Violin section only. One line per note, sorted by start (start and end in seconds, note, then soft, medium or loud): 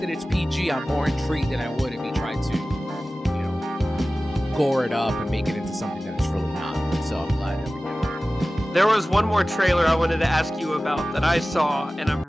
0.00 0.29 G#4 medium
0.00 0.29 G#5 medium
0.31 2.11 A#4 medium
0.31 2.11 A#5 medium
2.15 3.23 C5 medium
2.15 3.23 C6 medium
3.25 5.42 G4 medium
3.25 5.41 G5 medium
5.45 6.18 G#4 medium
5.45 6.18 G#5 medium
6.19 7.63 A#4 medium
6.19 7.63 A#5 loud
7.65 9.10 C5 medium
7.65 9.10 C6 loud
9.12 10.93 G#4 medium
9.12 10.93 G#5 loud
10.97 12.05 G4 medium
10.97 12.05 G5 medium
12.08 12.24 F4 medium
12.08 12.24 F5 loud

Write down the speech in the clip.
that it's PG, I'm more intrigued than I would if he tried to, you know, gore it up and make it into something that it's really not. So I'm glad that we get that. there was one more trailer I wanted to ask you about that I saw, and I'm